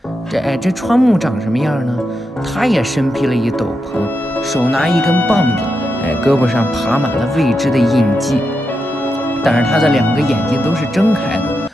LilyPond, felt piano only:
\new Staff \with { instrumentName = "Felt piano" } { \time 3/4 \key a \major \tempo 4 = 77 a,,8 <e' cis''>8 <b e' cis''>8 <e' cis''>8 <b e' cis''>8 <e' cis''>8 | cis,8 <e' cis''>8 <gis e' cis''>8 <e' cis''>8 <gis e' cis''>8 <e' cis''>8 | \tuplet 3/2 { a,,8 b8 e,8 b8 cis''8 d''8 cis''8 b8 cis''8 } | \tuplet 3/2 { cis,8 cis'8 gis,8 cis'8 cis''8 d''8 cis''8 cis'8 cis''8 } |
\tuplet 3/2 { a,,8 cis'8 e,8 cis'8 b'8 cis''8 b'8 cis'8 b'8 } | }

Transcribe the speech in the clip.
这哎，这川木长什么样呢？他也身披了一斗篷，手拿一根棒子，哎，胳膊上爬满了未知的印记。”但是他的两个眼睛都是睁开的，